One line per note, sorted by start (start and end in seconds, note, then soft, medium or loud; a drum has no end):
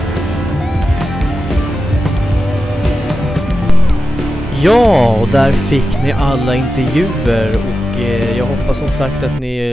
0.00 0.50 D1 medium
0.00 0.52 D2 medium
0.00 0.53 D3 loud
0.15 snare loud
0.15 open hi-hat medium
0.53 0.80 D1 medium
0.53 0.76 D2 medium
0.53 open hi-hat medium
0.61 0.82 G5 loud
0.82 1.18 F1 medium
0.82 1.20 F2 medium
0.82 1.21 F3 loud
0.82 1.05 F5 medium
0.82 kick loud
0.82 open hi-hat medium
1.06 1.27 G5 medium
1.21 2.12 D1 medium
1.21 2.15 D2 loud
1.21 2.16 D3 loud
1.21 kick loud
1.21 open hi-hat medium
1.29 1.49 F5 medium
1.49 1.72 D5 medium
1.49 snare loud
1.49 open hi-hat medium
1.74 1.95 C5 medium
1.89 open hi-hat medium
1.96 3.92 D5 medium
2.16 3.18 D1 medium
2.16 3.21 D2 medium
2.16 3.22 D3 loud
2.16 kick loud
2.16 open hi-hat medium
2.56 open hi-hat medium
2.84 snare loud
2.84 open hi-hat medium
3.22 3.48 D1 medium
3.22 3.45 D2 medium
3.22 open hi-hat medium
3.50 3.87 F1 loud
3.50 3.88 F2 loud
3.50 3.88 F3 loud
3.50 kick loud
3.50 open hi-hat medium
3.89 4.81 D1 medium
3.89 4.84 D2 medium
3.89 4.84 D3 loud
3.89 kick loud
3.89 open hi-hat medium
4.17 snare loud
4.17 open hi-hat medium
4.57 open hi-hat medium
4.84 5.87 G1 medium
4.84 5.89 G2 medium
4.84 5.90 G3 medium
4.84 kick loud
4.84 crash loud
5.24 snare soft
5.24 open hi-hat medium
5.52 snare loud
5.52 open hi-hat medium
5.90 6.17 G1 medium
5.90 6.13 G2 medium
5.90 open hi-hat medium
5.95 6.18 G5 loud
6.18 6.82 D2 medium
6.18 6.85 D3 medium
6.18 6.85 D4 loud
6.18 6.40 F5 loud
6.18 kick loud
6.18 open hi-hat medium
6.42 6.62 G5 loud
6.58 open hi-hat medium
6.63 6.85 F5 medium
6.85 7.22 D#2 medium
6.85 7.24 D#3 medium
6.85 7.24 D#4 loud
6.85 7.08 D5 medium
6.85 snare loud
6.85 open hi-hat medium
7.09 7.31 C5 medium
7.25 7.51 G1 medium
7.25 7.52 G2 medium
7.25 7.53 G3 medium
7.25 kick loud
7.25 open hi-hat medium
7.33 9.30 D5 loud
7.54 8.56 G1 medium
7.54 8.59 G2 loud
7.54 8.59 G3 loud
7.54 kick loud
7.54 open hi-hat medium
7.93 snare soft
7.93 open hi-hat medium
8.21 snare loud
8.21 open hi-hat medium
8.59 8.86 G1 medium
8.59 8.82 G2 medium
8.59 open hi-hat medium
8.88 9.40 D2 medium
8.88 9.40 D3 loud
8.88 9.40 D4 loud
8.88 kick loud
8.88 open hi-hat medium
9.27 open hi-hat medium